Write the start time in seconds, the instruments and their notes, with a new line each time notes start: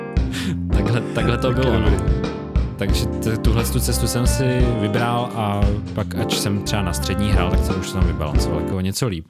Already playing: felt piano D3 G3 C4 F4 G4, tenor saxophone A#3
0.17 upright bass F2, kick
0.41 cross-stick
0.70 felt piano D3 G3 C4 F4, kick
0.75 felt piano A4
0.86 cross-stick
1.20 upright bass C2, tenor saxophone C4
1.54 upright bass D2, tenor saxophone D4
1.85 upright bass D2, felt piano D3 G3 C4 F4, kick
1.89 tenor saxophone A3, felt piano A4
2.08 upright bass C2, kick
2.22 upright bass D2, cross-stick
2.56 upright bass E2, kick
2.87 upright bass D#2, felt piano D3 G3 C4 F4, kick
2.91 felt piano A4, closed hi-hat
3.12 closed hi-hat
3.25 closed hi-hat
3.44 upright bass C2, kick, closed hi-hat
3.59 cross-stick, closed hi-hat
3.81 closed hi-hat
3.87 tenor saxophone B3
3.93 tenor saxophone C4, closed hi-hat
4.16 closed hi-hat
4.26 upright bass A#1, tenor saxophone D4, kick, closed hi-hat
4.50 closed hi-hat
4.58 felt piano D#3 G3 C4 F4, tenor saxophone D#4, kick
4.63 felt piano G#4, closed hi-hat
4.70 felt piano A4
4.84 closed hi-hat
4.95 tenor saxophone G3, cross-stick, closed hi-hat
5.18 closed hi-hat
5.30 closed hi-hat
5.53 closed hi-hat
5.62 upright bass F2, kick, closed hi-hat
5.86 cross-stick, closed hi-hat
5.99 closed hi-hat
6.15 felt piano D3 G3 C4 F4
6.19 felt piano A4, closed hi-hat
6.32 cross-stick, closed hi-hat
6.55 closed hi-hat
6.66 upright bass C2, tenor saxophone D4, closed hi-hat
6.89 closed hi-hat
7.00 upright bass D2, tenor saxophone C4, closed hi-hat
7.22 closed hi-hat
7.29 felt piano D3 G3 C4 F4, kick
7.34 tenor saxophone A3, felt piano A4, closed hi-hat
7.54 upright bass D2, kick, closed hi-hat
7.68 tenor saxophone F4, cross-stick, closed hi-hat
7.91 closed hi-hat
8.02 upright bass E2, kick, closed hi-hat
8.26 closed hi-hat
8.33 upright bass D#2, felt piano D3 G3 C4 F4, kick
8.37 felt piano A4, closed hi-hat
8.58 closed hi-hat